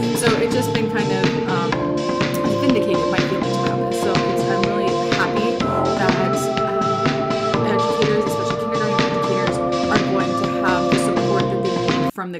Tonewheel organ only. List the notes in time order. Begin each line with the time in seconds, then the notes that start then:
Already playing: D3 A#3 A4
1.72 F3 D4 C5
3.42 A#3 F4 C5
5.61 A3 G4 E5
7.53 A#3 A4 D5
9.47 C4 F4
11.16 A#3 C5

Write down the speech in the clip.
So it's just been kind of um has vindicated my feelings around this. So it's I'm really happy that uh, educators, especially kindergarten educators, are going to have the support that they need from the